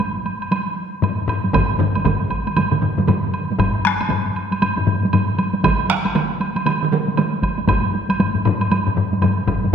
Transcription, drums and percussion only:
0.00 taiko high, high woodblock
0.26 taiko high, high woodblock
0.42 high woodblock
0.51 taiko high, high woodblock
1.02 taiko low-mid, taiko high, high woodblock
1.28 taiko low-mid, high woodblock
1.44 taiko high
1.53 taiko, taiko low-mid, taiko mid, taiko high, high woodblock
1.79 taiko low-mid, taiko mid
1.95 taiko high, high woodblock
2.05 taiko, taiko low-mid, taiko mid, taiko high, high woodblock
2.30 taiko, taiko high, high woodblock
2.47 taiko high, high woodblock
2.57 taiko low-mid, taiko mid, taiko high, high woodblock
2.71 taiko low-mid, taiko mid
2.82 taiko low-mid, taiko mid
2.98 taiko low-mid, taiko mid, taiko high
3.08 taiko low-mid, taiko mid, taiko high, high woodblock
3.34 high woodblock
3.51 taiko high
3.59 taiko, taiko low-mid, taiko high, high woodblock
3.85 taiko rim, taiko high
4.01 taiko high, high woodblock
4.10 taiko low-mid, taiko high, high woodblock
4.36 high woodblock
4.51 taiko high, high woodblock
4.62 taiko low-mid, taiko high, high woodblock
4.77 taiko low-mid
4.87 taiko low-mid, taiko high
5.03 taiko high
5.13 taiko low-mid, taiko high, high woodblock
5.38 taiko high, high woodblock
5.53 taiko high
5.64 taiko, taiko mid, taiko high, high woodblock
5.89 taiko rim, taiko high
6.05 taiko high, high woodblock
6.15 taiko mid, taiko high, high woodblock
6.41 taiko high, high woodblock
6.56 taiko high, high woodblock
6.66 taiko mid, taiko high, high woodblock
6.83 taiko mid
6.92 taiko mid, taiko high
7.07 taiko high
7.17 taiko mid, taiko high, high woodblock
7.42 taiko, taiko high, high woodblock
7.58 taiko high
7.68 taiko, taiko low-mid, taiko high, high woodblock
7.94 taiko high
8.09 taiko high, high woodblock
8.20 taiko low-mid, taiko high, high woodblock
8.35 taiko low-mid
8.45 taiko low-mid, taiko high, high woodblock
8.61 taiko high, high woodblock
8.71 taiko low-mid, taiko high, high woodblock
8.87 taiko low-mid
8.97 taiko low-mid, taiko high
9.13 taiko high
9.22 taiko low-mid, taiko high, high woodblock
9.48 taiko, taiko low-mid, taiko high, high woodblock
9.64 taiko high

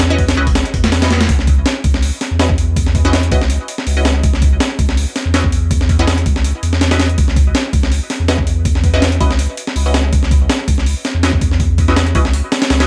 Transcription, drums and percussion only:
0.00 snare, open hi-hat
0.19 kick, open hi-hat
0.29 snare, open hi-hat
0.47 kick, open hi-hat
0.55 snare, open hi-hat
0.65 closed hi-hat
0.74 kick, open hi-hat
0.84 snare, open hi-hat
0.92 snare, open hi-hat
1.02 snare, open hi-hat
1.11 snare, open hi-hat
1.21 snare, open hi-hat
1.29 kick, open hi-hat
1.39 snare
1.47 kick, open hi-hat
1.66 snare, open hi-hat
1.84 kick, open hi-hat
1.94 snare
2.03 open hi-hat
2.21 snare, open hi-hat
2.39 snare, open hi-hat
2.50 kick
2.58 open hi-hat
2.76 kick, open hi-hat
2.86 snare
2.95 kick, open hi-hat
3.05 snare
3.13 snare, open hi-hat
3.23 closed hi-hat
3.32 kick, open hi-hat
3.41 snare
3.50 open hi-hat
3.68 open hi-hat
3.78 snare
3.87 open hi-hat
4.05 snare, open hi-hat
4.24 kick, open hi-hat
4.33 snare
4.42 kick, open hi-hat
4.60 snare, open hi-hat
4.79 kick, open hi-hat
4.89 snare
4.97 open hi-hat
5.16 snare, open hi-hat
5.34 snare, open hi-hat
5.44 kick
5.52 open hi-hat
5.71 kick, open hi-hat
5.81 snare
5.89 kick, open hi-hat
5.99 snare
6.07 snare, open hi-hat
6.18 closed hi-hat
6.26 kick, open hi-hat
6.36 snare
6.44 open hi-hat
6.63 open hi-hat
6.73 snare
6.81 snare, open hi-hat
6.91 snare, open hi-hat
7.00 snare, open hi-hat
7.10 closed hi-hat
7.18 kick, open hi-hat
7.28 snare
7.36 kick, open hi-hat
7.55 snare, open hi-hat
7.73 kick, open hi-hat
7.83 snare
7.92 open hi-hat
8.10 snare, open hi-hat
8.28 snare, open hi-hat
8.38 kick
8.47 open hi-hat
8.65 kick, open hi-hat
8.75 snare
8.84 kick, open hi-hat
8.94 snare
9.02 snare, open hi-hat
9.12 closed hi-hat
9.20 kick, open hi-hat
9.31 snare
9.39 open hi-hat
9.57 open hi-hat
9.67 snare
9.76 open hi-hat
9.94 snare, open hi-hat
10.13 kick, open hi-hat
10.23 snare
10.31 kick, open hi-hat
10.50 snare, open hi-hat
10.68 kick, open hi-hat
10.78 snare
10.86 open hi-hat
11.05 snare, open hi-hat
11.23 snare, open hi-hat
11.33 kick
11.41 kick, open hi-hat
11.52 snare
11.60 kick, open hi-hat
11.78 kick, open hi-hat
11.88 snare
11.96 snare, open hi-hat
12.07 closed hi-hat
12.15 kick, open hi-hat
12.25 snare
12.33 open hi-hat
12.52 snare, open hi-hat
12.62 snare, open hi-hat
12.70 snare, open hi-hat
12.80 snare, open hi-hat

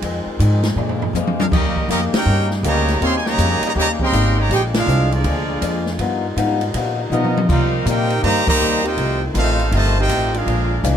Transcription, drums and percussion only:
0.02 kick, ride
0.39 kick, hi-hat pedal, ride
0.63 snare, ride
0.77 floor tom
0.89 floor tom
1.02 floor tom
1.15 hi-hat pedal, high tom
1.27 high tom
1.40 high tom
1.52 kick, crash
1.76 kick
1.89 kick, hi-hat pedal, ride
2.14 snare, ride
2.51 snare
2.64 kick, hi-hat pedal, ride
2.88 snare, ride
3.01 kick, ride
3.26 snare
3.38 kick, hi-hat pedal, ride
3.63 ride
3.75 kick
3.99 kick
4.13 kick, hi-hat pedal, ride
4.50 kick, ride
4.74 snare, ride
4.88 hi-hat pedal
5.12 ride
5.24 kick, ride
5.62 kick, hi-hat pedal, ride
5.86 snare
5.99 kick, ride
6.37 kick, hi-hat pedal, ride
6.61 ride
6.74 kick, ride
7.12 hi-hat pedal, high tom
7.24 high tom
7.37 high tom
7.49 kick, crash
7.86 kick, hi-hat pedal, ride
8.10 ride
8.23 kick, ride
8.47 kick, crash
8.61 hi-hat pedal
8.85 ride
8.97 kick, ride
9.35 kick, hi-hat pedal, ride
9.59 ride
9.72 kick, ride
10.09 kick, hi-hat pedal, ride
10.34 ride
10.47 kick, ride
10.84 kick, hi-hat pedal, ride

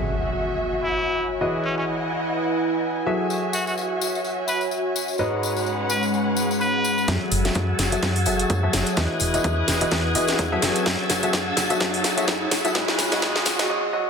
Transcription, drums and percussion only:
3.30 tambourine
3.53 tambourine
3.67 tambourine
3.78 tambourine
4.01 tambourine
4.15 tambourine
4.24 tambourine
4.48 tambourine
4.61 tambourine
4.71 tambourine
4.96 tambourine
5.08 tambourine
5.18 tambourine
5.43 tambourine
5.57 tambourine
5.66 tambourine
5.90 tambourine
6.03 tambourine
6.14 tambourine
6.37 tambourine
6.51 tambourine
6.61 tambourine
6.84 tambourine
6.98 tambourine
7.08 kick, snare, closed hi-hat, tambourine
7.31 open hi-hat, tambourine
7.45 snare, closed hi-hat, tambourine
7.54 kick, closed hi-hat, tambourine
7.79 snare, open hi-hat, tambourine
7.92 closed hi-hat, tambourine
8.02 kick, snare, closed hi-hat, tambourine
8.16 open hi-hat
8.26 open hi-hat, tambourine
8.39 closed hi-hat, tambourine
8.50 kick, closed hi-hat, tambourine
8.73 snare, open hi-hat, tambourine
8.86 closed hi-hat, tambourine
8.97 kick, snare, closed hi-hat, tambourine
9.20 open hi-hat, tambourine
9.34 closed hi-hat, tambourine
9.44 kick, closed hi-hat
9.68 snare, open hi-hat, tambourine
9.81 closed hi-hat, tambourine
9.91 kick, snare, closed hi-hat, tambourine
10.15 open hi-hat, tambourine
10.28 snare, closed hi-hat, tambourine
10.39 kick, closed hi-hat, tambourine
10.62 snare, open hi-hat, tambourine
10.75 closed hi-hat, tambourine
10.86 kick, snare, closed hi-hat, tambourine
11.10 snare, open hi-hat, tambourine
11.23 closed hi-hat, tambourine
11.33 kick, snare, closed hi-hat, tambourine
11.57 snare, open hi-hat, tambourine
11.70 closed hi-hat, tambourine
11.80 kick, snare, closed hi-hat, tambourine
11.94 open hi-hat
12.04 snare, open hi-hat, tambourine
12.18 closed hi-hat, tambourine
12.28 kick, snare, closed hi-hat, tambourine
12.51 snare, open hi-hat, tambourine
12.65 closed hi-hat, tambourine
12.75 kick, snare, closed hi-hat, tambourine
12.88 snare
12.99 snare, open hi-hat, tambourine
13.12 snare, closed hi-hat, tambourine
13.22 kick, snare, closed hi-hat, tambourine
13.36 snare
13.45 snare, open hi-hat, tambourine
13.59 snare, closed hi-hat, tambourine

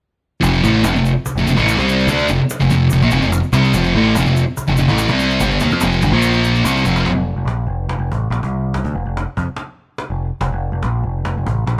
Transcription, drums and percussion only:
0.43 cajon bass, shaker
0.54 shaker
0.64 cajon bass, shaker
0.84 cajon slap, shaker
0.96 shaker
1.05 shaker
1.26 cajon bass, shaker
1.37 shaker
1.46 cajon slap, shaker
1.57 cajon bass, shaker
1.66 cajon slap, shaker
1.77 cajon bass, shaker
1.88 cajon slap, shaker
2.00 shaker
2.08 cajon bass, shaker
2.18 shaker
2.28 cajon slap, shaker
2.50 cajon slap, shaker
2.60 shaker
2.70 shaker
2.90 cajon bass, cajon slap, shaker
3.02 shaker
3.11 shaker
3.22 shaker
3.32 cajon slap, shaker
3.43 shaker
3.53 cajon bass, shaker
3.64 shaker
3.73 cajon bass, shaker
3.84 shaker
3.94 cajon slap
4.15 cajon slap, shaker
4.36 cajon slap, shaker
4.57 cajon bass, shaker
4.67 shaker
4.77 cajon slap, shaker
4.88 cajon bass, shaker
4.98 cajon slap, shaker
5.08 cajon bass, shaker
5.19 shaker
5.30 shaker
5.40 cajon bass, shaker
5.51 shaker
5.60 cajon bass, shaker
5.71 shaker
5.81 cajon slap, shaker
5.92 shaker
6.02 cajon bass, shaker
6.22 cajon slap, shaker
6.33 shaker
6.44 cajon slap, shaker
6.55 shaker
6.65 cajon slap, shaker
6.76 cajon slap, shaker
6.85 cajon slap, shaker
6.96 cajon slap, shaker
7.06 cajon bass, cajon slap
7.48 cajon slap
7.89 cajon slap
8.12 cajon bass
8.32 cajon slap
8.43 cajon bass
8.74 cajon bass, cajon slap
8.85 cajon bass
9.17 cajon slap
9.37 cajon bass
9.56 cajon slap
9.98 cajon slap
10.41 cajon bass, cajon slap
10.83 cajon slap
11.25 cajon slap
11.47 cajon bass
11.67 cajon slap

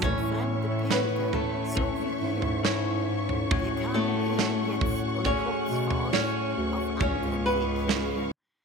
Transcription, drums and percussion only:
0.02 kick, floor tom
0.91 snare
1.33 floor tom
1.77 kick, floor tom
2.42 floor tom
2.65 snare
3.29 floor tom
3.51 kick, floor tom
4.39 snare
4.81 kick, floor tom
5.25 kick, floor tom
5.91 floor tom
6.13 snare
7.01 kick, floor tom
7.89 snare

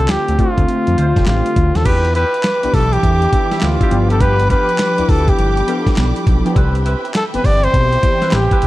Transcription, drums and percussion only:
0.08 snare, clap, closed hi-hat
0.28 closed hi-hat
0.39 kick, closed hi-hat
0.58 kick, closed hi-hat
0.69 closed hi-hat
0.87 closed hi-hat
0.98 closed hi-hat
1.16 kick, snare, closed hi-hat
1.26 snare, clap, closed hi-hat
1.46 closed hi-hat
1.56 kick, closed hi-hat
1.75 snare, closed hi-hat
1.85 kick, closed hi-hat, crash
2.05 closed hi-hat
2.15 closed hi-hat
2.34 closed hi-hat
2.43 snare, clap, closed hi-hat
2.63 closed hi-hat
2.74 kick, open hi-hat
2.93 closed hi-hat
3.03 kick, closed hi-hat
3.22 closed hi-hat
3.33 kick, closed hi-hat
3.51 snare, closed hi-hat
3.61 snare, clap, closed hi-hat
3.81 kick, closed hi-hat
3.91 closed hi-hat
4.10 closed hi-hat
4.20 kick, closed hi-hat
4.39 closed hi-hat
4.50 kick, closed hi-hat
4.69 closed hi-hat
4.78 snare, clap, closed hi-hat
4.98 closed hi-hat
5.09 kick, open hi-hat
5.28 kick, closed hi-hat
5.39 closed hi-hat
5.57 closed hi-hat
5.68 closed hi-hat
5.86 kick, snare, closed hi-hat
5.96 snare, clap, closed hi-hat
6.16 closed hi-hat
6.27 kick, closed hi-hat
6.46 closed hi-hat
6.56 kick, closed hi-hat
6.75 closed hi-hat
6.86 closed hi-hat
7.05 closed hi-hat
7.14 snare, clap, closed hi-hat
7.34 closed hi-hat
7.44 kick, open hi-hat
7.64 closed hi-hat
7.74 kick, closed hi-hat
7.93 closed hi-hat
8.03 kick, closed hi-hat
8.22 snare, closed hi-hat
8.31 snare, clap, closed hi-hat
8.51 kick, closed hi-hat
8.62 closed hi-hat

